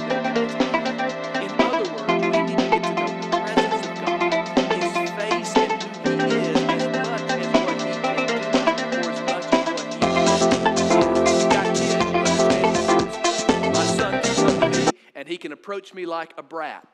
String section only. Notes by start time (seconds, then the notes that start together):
Already playing: A#3 D4 C5 E5
2.09 F3 G3 A4
6.05 A#3 D4 C5 E5
10.02 A3 G4 E5
13.99 D4 A#4